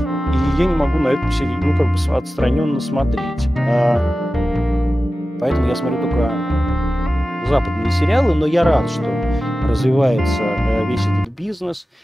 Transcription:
Already playing: F3 C4 D4 A4
0.06 C4
0.26 D2
0.45 D1
0.83 C2 F4
1.22 A1
1.43 F2
1.61 F2 F4
2.00 D2
2.38 C2 D#3 G3 A#3 D5
2.99 A#1
3.17 G4
3.38 C2
3.56 C3 D#4
3.93 D#2 F3 G3 D4 A4
4.34 D#1 A#3
4.55 A#1
5.49 D2 F3 A3 C4 D4 A4
5.90 A#3
6.11 C2
6.29 C4
6.50 D2
6.68 D1
7.07 C2 F4
7.46 A1
7.67 F2
7.85 F2 F4
8.24 D2
8.61 C2 A#2 D#3 G3 A3 D4
9.02 A#3
9.22 A#1
9.41 C4
9.61 C2
9.79 C3
10.17 D#2 F3 G3 A3 D4 F4
10.57 A#1
10.78 G2
10.96 G2 F4

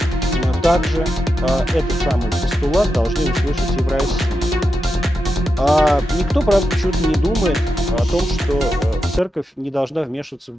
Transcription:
Already playing: F3 D#4
0.01 F4, kick, clap, closed hi-hat
0.11 F1 F4, closed hi-hat
0.22 F1 F4, open hi-hat
0.32 F1 F#4, closed hi-hat
0.43 F4, kick, closed hi-hat
0.53 F2, closed hi-hat
0.64 F1 A4, open hi-hat
0.74 F1 D#4, closed hi-hat
0.85 F4, kick, clap, closed hi-hat
0.95 F1 F4, closed hi-hat
1.06 F1 F4, open hi-hat
1.16 F1, closed hi-hat
1.27 F4, kick, closed hi-hat
1.37 F1 F4, closed hi-hat
1.48 F1 F#4, open hi-hat
1.58 F1, closed hi-hat
1.69 F4, kick, clap, closed hi-hat
1.79 F1 F4, closed hi-hat
1.90 F1 F4, open hi-hat
2.00 F1 F#4, closed hi-hat
2.11 F4, kick, closed hi-hat
2.21 F1, closed hi-hat
2.32 F2 F5, open hi-hat
2.42 F1, closed hi-hat
2.53 F4, kick, clap, closed hi-hat
2.63 F1 F4, closed hi-hat
2.74 F1 F#4, open hi-hat
2.84 F1, closed hi-hat
2.95 F4, kick, closed hi-hat
3.05 F1 F4, closed hi-hat
3.16 F1 F4, open hi-hat
3.26 F1 F#4, closed hi-hat
3.37 F4, kick, clap, closed hi-hat
3.47 F1, closed hi-hat
3.58 F1 F5, open hi-hat
3.68 F1, closed hi-hat
3.78 F4, kick, closed hi-hat
3.89 F1 F4, closed hi-hat
3.99 F1 F#4, open hi-hat, zap
4.10 F1, closed hi-hat
4.20 F4, kick, clap, closed hi-hat
4.31 A#1 F4, closed hi-hat
4.41 A#1 F4, open hi-hat
4.52 A#1 F#4, closed hi-hat
4.62 D#4 F4, kick, closed hi-hat
4.73 F1, closed hi-hat
4.83 F1 F5, open hi-hat
4.94 F1, closed hi-hat
5.04 F4, kick, clap, closed hi-hat
5.15 F1 F4, closed hi-hat
5.25 F1 F#4, open hi-hat
5.36 F1, closed hi-hat
5.46 F4, kick, closed hi-hat
5.57 F1 F4, closed hi-hat
5.67 F2 F4, open hi-hat
5.78 F1 F#4, closed hi-hat
5.88 F4, kick, clap, closed hi-hat
5.99 F1, closed hi-hat
6.09 F1 F5, open hi-hat
6.20 F1, closed hi-hat
6.30 F4, kick, closed hi-hat
6.41 F1 F4, closed hi-hat
6.51 F1 F#4, open hi-hat
6.62 F1, closed hi-hat
6.72 F4, kick, clap, closed hi-hat
6.83 F1 F4, closed hi-hat
6.93 F1 F4, open hi-hat
7.04 F1 F#4, closed hi-hat
7.14 F4, kick, closed hi-hat, swell
7.25 F1, closed hi-hat
7.35 F1, open hi-hat
7.46 F1 D#4, closed hi-hat
7.56 F4, kick, clap, closed hi-hat
7.67 F1 F5, closed hi-hat
7.77 F1 F4, open hi-hat
7.88 D#1 F4, closed hi-hat
7.98 F3 F4, kick, closed hi-hat, crash, shaker
8.09 F1 F4, closed hi-hat
8.19 F1 F#4, open hi-hat, shaker
8.29 F1, closed hi-hat, shaker
8.40 F4, kick, clap, closed hi-hat, shaker
8.50 F1 F4, closed hi-hat, shaker
8.61 F1 F5, open hi-hat, shaker
8.72 F1 F#4, closed hi-hat, shaker
8.82 F4, kick, closed hi-hat, shaker
8.93 F1, closed hi-hat
9.03 F2 F5, open hi-hat, shaker
9.14 F1, closed hi-hat, shaker

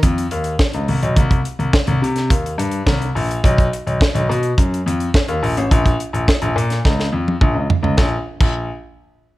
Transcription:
0.03 F2, kick, closed hi-hat
0.18 closed hi-hat
0.31 D#2, closed hi-hat
0.44 closed hi-hat
0.59 kick, snare
0.73 C#2, closed hi-hat
0.88 C2, open hi-hat
1.02 B1, closed hi-hat
1.16 C2, kick, closed hi-hat
1.31 kick, closed hi-hat
1.45 closed hi-hat
1.59 C2, closed hi-hat
1.73 kick, snare
1.87 C2, closed hi-hat
2.02 C3, closed hi-hat
2.16 snare, closed hi-hat
2.30 D#2, kick, closed hi-hat
2.46 closed hi-hat
2.58 G2, closed hi-hat
2.71 closed hi-hat
2.86 C2, kick, snare
3.02 closed hi-hat
3.15 A#1, open hi-hat
3.31 closed hi-hat
3.44 B1, kick, closed hi-hat
3.58 kick, closed hi-hat
3.73 closed hi-hat
3.87 B1, closed hi-hat
4.01 kick, snare
4.15 B1, closed hi-hat
4.29 B2, closed hi-hat
4.43 closed hi-hat
4.58 F#2, kick, closed hi-hat
4.74 closed hi-hat
4.86 F2, closed hi-hat
5.00 closed hi-hat
5.14 kick, snare
5.28 D#2, closed hi-hat
5.43 A#1, open hi-hat
5.57 A1, closed hi-hat
5.71 A#1, kick, closed hi-hat
5.86 kick, closed hi-hat
6.00 closed hi-hat
6.13 A#1, closed hi-hat
6.28 kick, snare
6.42 A#1, closed hi-hat
6.56 A#2, closed hi-hat
6.70 snare, closed hi-hat
6.85 C#2, kick, snare
7.00 snare
7.12 F2
7.28 high tom
7.41 A#1, kick, mid tom
7.54 C#2
7.70 floor tom
7.83 C#2, floor tom
7.98 A#1, kick, snare
8.41 A#1, kick, crash

